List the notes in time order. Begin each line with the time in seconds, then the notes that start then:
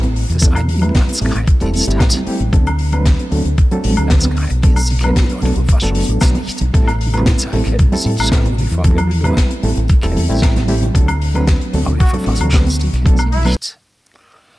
Already playing: A1
0.03 closed hi-hat, high conga
0.16 open hi-hat
0.29 E2, closed hi-hat
0.41 G3 A3 C4 E4 A4, kick, closed hi-hat, high conga
0.55 closed hi-hat, high woodblock
0.69 open hi-hat
0.81 G3 A3 C4 E4 B4, closed hi-hat, high conga, low conga, high woodblock
0.95 kick, snare, closed hi-hat
1.09 closed hi-hat
1.21 A1 G3 A3 C4 E4 A4, open hi-hat, high conga
1.35 A1, closed hi-hat
1.47 kick, closed hi-hat
1.61 E1 G3 A3 C4 E4 A4, closed hi-hat
1.74 open hi-hat, high conga
1.87 G1 G3 A3 C4 E4 G4, closed hi-hat
1.99 A1, kick, snare, closed hi-hat, high woodblock
2.13 closed hi-hat, high conga, low conga
2.26 G3 A3 C4 E4 G4, muted fingered electric bass stroke, open hi-hat
2.40 A1, closed hi-hat, low conga
2.53 D2 F#3 A3 C4 D4 A4, kick, closed hi-hat, high conga
2.67 closed hi-hat, high woodblock
2.79 open hi-hat
2.92 F#3 A3 C4 D4 B4, closed hi-hat, high conga, low conga, high woodblock
3.05 kick, snare, closed hi-hat
3.19 closed hi-hat
3.31 D2 F#3 A3 C4 D4 A4, open hi-hat, high conga
3.45 D2, closed hi-hat
3.58 kick, closed hi-hat
3.71 F#3 A3 C4 D4 A4, closed hi-hat, low conga
3.84 A1, open hi-hat, high conga
3.97 D2, closed hi-hat, high woodblock
4.10 F#3 A3 C4 D4 B4, kick, snare, closed hi-hat
4.24 closed hi-hat, high conga
4.37 open hi-hat
4.50 B1, closed hi-hat
4.63 F#3 A3 B3 D4 A4, kick, closed hi-hat, high conga
4.76 closed hi-hat, high woodblock
4.90 open hi-hat
5.03 F#3 A3 B3 D4 B4, closed hi-hat, high conga, low conga, high woodblock
5.16 kick, snare, closed hi-hat
5.29 closed hi-hat
5.42 B1 F#3 A3 B3 D4 A4, open hi-hat, high conga
5.56 B1, closed hi-hat
5.69 kick, closed hi-hat
5.82 F#1 F#3 A3 B3 D4 A4, closed hi-hat
5.95 open hi-hat, high conga
6.08 A1, closed hi-hat
6.21 B1 F#3 A3 B3 D4 B4, kick, snare, closed hi-hat, high woodblock
6.34 closed hi-hat, high conga, low conga
6.47 muted fingered electric bass stroke, open hi-hat
6.61 B1, closed hi-hat, low conga
6.74 A1 G3 A3 C4 E4 A4, kick, closed hi-hat, high conga
6.88 closed hi-hat, high woodblock
7.01 open hi-hat
7.13 G3 A3 C4 E4 B4, closed hi-hat, high conga, low conga, high woodblock
7.26 kick, snare, closed hi-hat
7.40 closed hi-hat
7.52 A1 G3 A3 C4 E4 A4, open hi-hat, high conga
7.66 A1, closed hi-hat
7.79 kick, closed hi-hat
7.92 G3 A3 C4 E4 A4, closed hi-hat, low conga
8.05 A2, open hi-hat, high conga
8.19 A1, closed hi-hat, high woodblock
8.32 G3 A3 C4 E4 B4, kick, snare, closed hi-hat
8.45 closed hi-hat, high conga
8.58 open hi-hat
8.71 E2, closed hi-hat
8.84 G3 A3 C4 E4 A4, kick, closed hi-hat, high conga
8.98 closed hi-hat, high woodblock
9.11 open hi-hat
9.24 G3 A3 C4 E4 B4, closed hi-hat, high conga, low conga, high woodblock
9.37 kick, snare, closed hi-hat
9.51 closed hi-hat
9.63 A1 G3 A3 C4 E4 A4, open hi-hat, high conga
9.77 A1, closed hi-hat
9.89 kick, closed hi-hat
10.03 E1 G3 A3 C4 E4 A4, open hi-hat
10.15 E2, open hi-hat, high conga
10.29 A1 G3 A3 C4 E4 G4, closed hi-hat
10.42 kick, snare, closed hi-hat, high woodblock
10.56 snare, closed hi-hat, high conga, low conga
10.68 G3 A3 C4 E4 G4, open hi-hat
10.83 closed hi-hat, low conga
10.94 D2 F#3 A3 C4 D4 A4, kick, closed hi-hat, high conga
11.08 closed hi-hat, high woodblock
11.22 open hi-hat
11.34 F#3 A3 C4 D4 B4, closed hi-hat, high conga, low conga, high woodblock
11.47 kick, snare, closed hi-hat
11.61 closed hi-hat
11.73 D2 F#3 A3 C4 D4 A4, open hi-hat, high conga
11.87 D2, closed hi-hat
12.00 F#4, kick, closed hi-hat
12.13 F#3 A3 C4 D4 A4, closed hi-hat, low conga
12.26 A1, open hi-hat, high conga
12.40 D2, closed hi-hat, high woodblock
12.52 F#3 A3 C4 D4 B4, kick, snare, closed hi-hat
12.66 closed hi-hat, high conga
12.79 open hi-hat
12.93 B1, closed hi-hat
13.05 F#3 A3 B3 D4 A4, kick, closed hi-hat, high conga
13.19 closed hi-hat, high woodblock
13.32 E4, open hi-hat
13.45 F#3 A3 B3 D4 B4, closed hi-hat, high conga, low conga, high woodblock